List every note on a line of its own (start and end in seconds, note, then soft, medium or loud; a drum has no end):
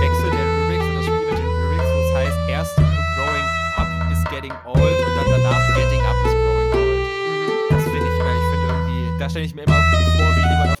0.00 1.14 E2 medium
0.00 0.32 A4 medium
0.00 0.33 B4 medium
0.00 0.12 B4 medium
0.12 0.19 B4 soft
0.19 0.26 B4 medium
0.26 1.32 B4 medium
0.31 0.82 A4 medium
0.31 1.07 A4 medium
0.80 1.08 G4 medium
0.80 darbuka ka soft
1.07 1.33 A4 medium
1.07 2.24 A4 medium
1.31 2.62 E2 medium
1.31 1.82 B4 medium
1.31 2.84 B4 medium
1.79 2.26 C5 medium
1.79 darbuka tek medium
2.25 2.31 E5 medium
2.30 2.81 D5 medium
2.78 3.67 E2 medium
2.78 4.27 E5 medium
2.78 4.23 E5 medium
2.78 darbuka dum loud
3.27 darbuka tek medium
3.77 4.21 E2 medium
3.77 darbuka tek soft
4.01 darbuka ka medium
4.26 darbuka tek medium
4.50 darbuka ka medium
4.74 5.20 E2 medium
4.74 4.84 C5 medium
4.74 5.03 C5 medium
4.74 darbuka dum medium
4.84 4.91 C5 medium
4.92 4.98 C5 medium
4.99 5.28 B4 medium
4.99 5.07 C5 medium
5.07 5.15 C5 medium
5.15 5.21 C5 soft
5.21 7.00 B1 medium
5.21 5.29 C5 medium
5.26 5.52 C5 medium
5.26 5.37 C5 soft
5.37 5.75 C5 medium
5.51 5.77 E5 medium
5.51 6.43 E5 medium
5.69 5.84 B4 medium
5.74 6.01 C5 medium
5.74 6.83 C5 medium
5.74 darbuka ka soft
5.99 6.26 B4 medium
6.25 6.75 A4 medium
6.25 7.42 A4 medium
6.72 7.74 G4 medium
6.72 7.99 G4 medium
6.72 darbuka tek medium
7.22 darbuka ka soft
7.48 8.65 A4 medium
7.70 9.46 E2 medium
7.70 7.86 B4 medium
7.70 7.80 B4 medium
7.70 darbuka dum medium
7.79 7.87 A4 medium
7.85 9.18 B4 medium
7.85 7.99 B4 medium
7.93 8.07 C5 soft
8.01 9.15 B4 medium
8.20 darbuka tek medium
8.69 darbuka tek medium
9.67 10.75 E2 loud
9.67 9.98 E5 medium
9.67 9.95 E5 medium
9.67 darbuka dum medium
9.92 10.00 D#5 medium
9.92 10.20 D#5 medium
10.00 10.07 D#5 medium
10.07 10.14 D#5 medium
10.15 10.21 D#5 soft
10.15 10.45 E5 medium
10.15 darbuka ka soft
10.22 10.30 D#5 medium
10.30 10.36 D#5 soft
10.37 10.45 D#5 medium
10.43 10.50 D#5 medium
10.43 10.67 F#5 medium
10.50 10.70 D#5 medium
10.64 10.75 E5 medium
10.64 darbuka ka soft